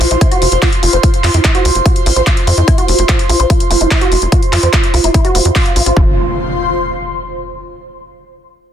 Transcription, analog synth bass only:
0.01 0.07 A#1 loud
0.11 0.17 A#1 medium
0.42 0.48 F1 medium
0.52 0.58 F1 medium
0.83 0.89 F1 medium
0.93 0.99 F1 medium
1.24 1.30 F2 medium
1.34 1.40 F2 medium
1.65 1.71 C2 loud
1.75 1.81 F1 medium
2.06 2.12 A1 loud
2.16 2.22 A1 medium
2.47 2.53 F2 medium
2.58 2.63 F2 medium
2.88 2.94 F1 medium
2.99 3.04 F1 medium
3.29 3.35 A#1 medium
3.40 3.46 A#1 medium
3.71 3.76 F1 medium
3.81 3.87 F1 medium
4.12 4.17 F1 medium
4.22 4.28 F1 medium
4.53 4.59 F2 loud
4.63 4.69 F2 medium
4.94 5.00 C2 medium
5.04 5.10 F1 medium
5.35 5.41 F1 medium
5.45 5.51 F2 medium
5.76 5.82 A1 medium
5.86 5.92 A1 medium
5.97 6.16 F1 loud

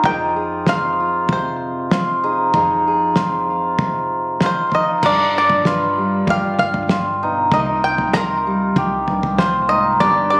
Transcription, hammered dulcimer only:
0.00 0.67 F4 medium
0.00 1.93 G4 medium
0.05 2.23 D#4 medium
0.68 1.92 F4 medium
1.92 3.16 F4 medium
2.24 2.54 D#4 medium
2.54 4.73 D#4 medium
3.17 4.42 F4 medium
4.43 5.66 F4 medium
4.74 5.11 D#4 medium
5.05 7.29 D4 medium
5.66 6.90 F4 medium
6.29 8.77 G4 medium
6.91 8.16 F4 medium
7.23 7.54 D#4 medium
7.54 9.70 D#4 medium
8.16 9.39 F4 medium
8.77 10.39 G4 medium
9.39 10.39 F4 medium
9.71 10.07 D#4 medium
10.01 10.39 D4 medium

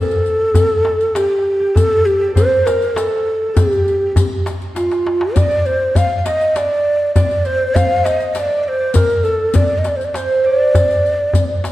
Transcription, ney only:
0.00 1.17 A4 loud
1.16 1.77 G4 medium
1.76 2.07 A4 loud
2.05 2.34 G4 medium
2.35 2.67 C5 loud
2.66 2.97 A#4 medium
2.96 3.56 A4 medium
3.55 4.48 G4 medium
4.76 5.38 F4 medium
5.36 5.67 D5 medium
5.66 5.98 C5 loud
5.96 6.18 F5 loud
6.18 6.27 F5 medium
6.26 6.58 D#5 medium
6.56 7.14 D5 medium
7.15 7.48 D5 loud
7.46 7.77 C5 loud
7.75 8.06 F5 loud
8.05 8.34 D#5 medium
8.34 8.40 D#5 medium
8.39 8.64 D5 medium
8.64 8.69 D5 medium
8.68 8.96 C5 loud
8.94 9.25 A#4 loud
9.24 9.57 A4 medium
9.55 9.80 D5 medium
9.78 9.90 D#5 medium
9.88 9.98 D5 medium
9.96 10.06 C5 medium
10.05 10.17 D5 medium
10.15 10.46 C5 medium
10.45 11.72 D5 loud

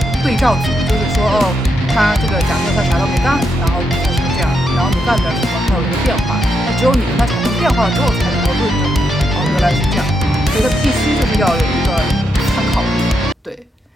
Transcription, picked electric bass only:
0.14 0.31 F1 medium
0.39 0.57 F1 medium
0.65 0.82 F1 medium
0.90 1.07 F1 medium
1.15 1.33 F1 medium
1.40 1.58 C2 medium
1.65 1.83 G1 medium
1.91 2.08 G#1 medium
2.16 2.33 G1 medium
2.41 2.58 F1 medium
2.68 2.85 F1 medium
2.91 3.09 F1 medium
3.17 3.34 F1 medium
3.43 3.60 F1 medium
3.67 3.85 F1 medium
3.92 4.09 F1 medium
4.17 4.35 F1 medium
4.42 4.60 F1 loud
4.68 4.86 F1 medium
4.92 5.10 F1 medium
5.18 5.35 A1 medium
5.43 5.61 A#1 medium
5.68 5.86 C2 medium
5.94 6.11 C#1 medium
6.18 6.36 G#1 loud
6.43 6.61 A#1 loud
6.69 6.86 A#1 medium
6.94 7.12 A#1 medium
7.19 7.37 A#1 medium
7.44 7.62 A#1 medium
7.70 7.88 A#1 loud
7.95 8.13 A#1 medium
8.21 8.38 F#1 medium
8.45 8.63 G1 medium
8.71 8.88 G1 medium
8.96 9.13 G1 medium
9.21 9.39 G1 medium
9.46 9.64 D2 medium
9.72 9.89 G1 medium
9.96 10.14 G1 loud
10.21 10.39 B1 medium
10.47 10.58 C1 loud
10.59 10.71 C1 medium
10.72 10.84 C1 medium
10.85 11.20 D1 medium
11.22 11.34 C1 medium
11.35 11.46 C1 medium
11.47 11.59 C1 medium
11.60 11.83 F1 medium
11.85 11.97 C1 medium
11.98 12.10 D#1 medium
12.10 12.34 C1 medium
12.36 12.71 C1 medium
12.74 13.09 A#1 medium
13.11 13.32 C1 loud

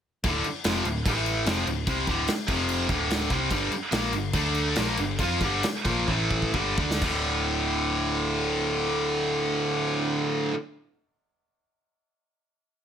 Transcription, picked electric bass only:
0.23 0.43 D1 medium
0.44 muted picked electric bass stroke soft
0.65 0.84 F1 medium
0.84 1.04 D1 medium
1.06 1.44 A1 loud
1.46 1.65 F1 medium
1.66 1.86 D1 medium
1.87 2.06 C2 loud
2.07 2.27 D1 medium
2.48 2.87 F1 medium
2.89 3.28 D1 loud
3.31 3.50 C2 medium
3.50 3.70 G1 medium
3.71 muted picked electric bass stroke soft
3.92 4.12 A#1 medium
4.13 4.33 G1 medium
4.34 4.73 D2 medium
4.77 4.97 A#1 medium
4.98 5.18 G1 medium
5.19 5.39 F2 loud
5.40 5.61 G1 medium
5.85 6.06 A#1 loud
6.08 6.51 A1 medium
6.54 6.76 G1 medium
6.78 7.00 D2 medium
7.02 10.36 D1 medium

